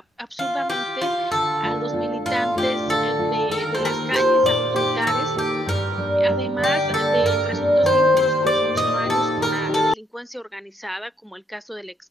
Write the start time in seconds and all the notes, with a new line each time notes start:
0.39 F4
0.70 G4
1.02 F4
1.31 D3 A4
1.63 A3 D4 F4
1.93 A3 D4 F4
2.25 A2 F4
2.55 A3 D4 F4 G4
2.87 D3 A4
3.18 A3 D4 F4
3.49 D#3 A#4
3.75 C5
3.79 A#3 D#4 G4
3.85 A#4
4.11 A#3 D#4 G4
4.16 C5
4.43 A#2 D5
4.74 A#3 D#4 G4
5.05 D#3 A4
5.35 A#3 D#4 G4
5.66 G2 A#4
5.97 G3 A#3 D4
6.28 G3 A#3 D4
6.58 D3
6.64 G4
6.89 G3 A#3 D4
6.94 A4
7.21 G2
7.26 A#4
7.52 G3 A#3 D4
7.83 D#3 C5
8.13 A#3 D#4 G4 C5
8.44 A#3 D#4 G4 D5
8.75 A#2 D#5
9.05 A#3 D#4 G4
9.10 A4
9.37 D#3
9.42 A#4
9.68 A#3 D#4 G4
9.74 A4